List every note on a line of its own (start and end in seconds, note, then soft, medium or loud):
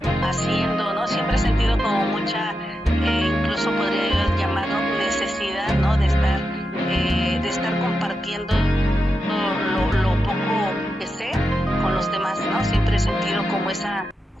0.02 0.64 F1 loud
0.02 0.35 D#3 medium
0.02 0.36 F3 medium
0.02 0.37 G#3 medium
0.02 0.37 C4 medium
0.02 8.47 F4 medium
0.02 0.37 F4 loud
0.02 2.83 C5 medium
0.02 2.83 D#5 medium
0.02 11.29 G#5 medium
0.22 0.36 C5 medium
0.37 0.89 D#3 medium
0.37 0.89 F3 medium
0.37 0.89 G#3 medium
0.37 0.90 C4 loud
0.37 0.90 F4 loud
0.37 1.40 D#5 medium
1.07 1.74 D#3 loud
1.07 1.75 F3 medium
1.07 1.75 G#3 medium
1.07 1.75 C4 medium
1.07 1.76 F4 loud
1.31 1.43 G#1 medium
1.45 1.75 G#1 medium
1.78 2.62 D#3 loud
1.78 2.62 F3 medium
1.78 2.63 G#3 loud
1.78 2.63 C4 medium
1.78 2.64 F4 loud
1.78 1.98 C5 medium
2.84 3.46 D#2 loud
2.84 3.51 D#3 loud
2.84 3.51 G#3 medium
2.84 3.52 A#3 loud
2.84 5.65 C#4 medium
2.84 3.52 C#4 medium
2.84 3.53 F4 loud
2.84 5.66 D#5 medium
3.07 3.20 A#4 medium
3.21 3.53 C#5 medium
3.55 4.54 D#3 loud
3.55 4.55 G#3 loud
3.55 4.55 A#3 loud
3.55 4.56 C#4 loud
3.55 4.56 F4 loud
3.55 4.10 A#4 medium
4.10 4.25 F2 medium
4.10 4.58 C5 medium
4.27 4.57 F2 medium
4.61 5.45 D#3 loud
4.61 5.45 G#3 loud
4.61 5.45 A#3 loud
4.61 5.46 C#4 loud
4.61 5.46 F4 loud
4.61 5.65 C#5 medium
5.65 6.29 C#2 loud
5.65 5.99 C#3 loud
5.65 6.00 F3 loud
5.65 6.00 G#3 medium
5.65 6.01 C4 medium
5.65 6.01 F4 loud
5.65 8.48 C5 medium
5.65 8.48 F5 medium
6.03 6.54 C#3 loud
6.03 6.55 F3 medium
6.03 6.55 G#3 medium
6.03 6.56 C4 loud
6.03 6.56 F4 loud
6.74 7.40 C#3 loud
6.74 7.40 F3 medium
6.74 7.40 G#3 medium
6.74 7.41 C4 medium
6.74 7.41 F4 loud
6.95 7.07 D#2 medium
7.10 7.40 D#2 loud
7.43 8.27 C#3 loud
7.43 8.27 F3 loud
7.43 8.28 G#3 medium
7.43 8.28 C4 loud
7.43 8.28 F4 loud
8.49 9.11 F#1 loud
8.49 9.16 C#3 loud
8.49 9.16 F#3 medium
8.49 9.16 G#3 medium
8.49 9.17 A#3 medium
8.49 9.17 D#4 loud
8.49 11.30 F#4 medium
8.49 11.30 A#4 medium
8.49 11.30 D#5 medium
9.19 10.19 C#3 loud
9.19 10.19 F#3 loud
9.19 10.20 G#3 medium
9.19 10.20 A#3 loud
9.19 10.21 D#4 loud
9.78 9.90 G#1 medium
9.92 10.22 G#1 loud
10.25 11.09 C#3 loud
10.25 11.09 F#3 medium
10.25 11.10 G#3 medium
10.25 11.10 A#3 loud
10.25 11.11 D#4 loud
11.32 11.93 F1 loud
11.32 11.65 D#3 loud
11.32 11.66 F3 medium
11.32 11.66 G#3 loud
11.32 11.66 C4 medium
11.32 14.11 F4 medium
11.32 11.67 F4 loud
11.32 14.11 C5 medium
11.32 14.11 D#5 medium
11.32 14.11 G#5 medium
11.52 11.66 C5 medium
11.66 12.18 D#3 medium
11.66 12.19 F3 medium
11.66 12.19 G#3 medium
11.66 12.19 C4 medium
11.66 12.20 F4 loud
11.66 12.69 D#5 medium
12.37 13.04 D#3 loud
12.37 13.04 F3 medium
12.37 13.04 G#3 medium
12.37 13.05 C4 medium
12.37 13.05 F4 loud
12.60 12.72 G#1 medium
12.74 13.04 G#1 loud
13.08 13.91 D#3 loud
13.08 13.92 F3 medium
13.08 13.92 G#3 loud
13.08 13.93 C4 medium
13.08 13.93 F4 loud
13.08 13.28 C5 medium